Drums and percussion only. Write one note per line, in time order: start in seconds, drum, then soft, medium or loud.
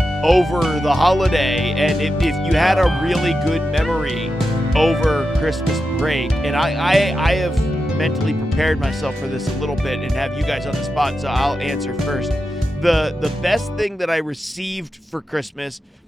0.31 kick medium
0.31 ride soft
0.62 snare loud
0.62 ride medium
0.62 tambourine medium
0.94 ride soft
1.25 kick loud
1.25 ride medium
1.58 ride soft
1.88 snare loud
1.88 ride medium
1.88 tambourine medium
2.20 kick medium
2.20 ride soft
2.51 kick loud
2.51 ride medium
2.83 kick medium
2.83 ride soft
3.15 snare loud
3.15 ride medium
3.15 tambourine medium
3.47 ride soft
3.77 kick loud
3.77 ride medium
4.09 ride soft
4.40 snare loud
4.40 ride medium
4.40 tambourine medium
4.72 kick medium
4.72 ride soft
5.03 kick loud
5.03 ride medium
5.35 kick medium
5.35 ride soft
5.66 snare loud
5.66 ride medium
5.66 tambourine medium
5.99 ride soft
6.30 kick loud
6.30 ride medium
6.62 ride soft
6.94 snare loud
6.94 ride medium
6.94 tambourine medium
7.26 kick medium
7.26 ride soft
7.57 kick loud
7.57 high tom medium
7.73 high tom medium
8.05 mid tom medium
8.21 mid tom medium
8.52 floor tom loud
8.68 floor tom medium
8.84 kick medium
8.84 crash medium
9.16 closed hi-hat soft
9.47 snare loud
9.47 closed hi-hat medium
9.78 kick medium
9.78 closed hi-hat soft
10.09 kick medium
10.09 closed hi-hat medium
10.41 kick medium
10.41 closed hi-hat soft
10.73 snare medium
10.73 closed hi-hat medium
11.05 closed hi-hat soft
11.36 kick medium
11.36 closed hi-hat medium
11.68 closed hi-hat soft
11.99 snare loud
11.99 closed hi-hat medium
12.31 kick medium
12.31 closed hi-hat soft
12.62 kick medium
12.62 closed hi-hat medium
12.93 kick medium
12.93 closed hi-hat soft
13.24 snare medium
13.24 closed hi-hat medium
13.57 closed hi-hat soft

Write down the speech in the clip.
over the holiday? And if, if you had a Ah. really good memory over Christmas break, and I, I I have mentally prepared myself for this a little bit and have you guys on the spot, so I'll answer first. The the best thing that I received for Christmas,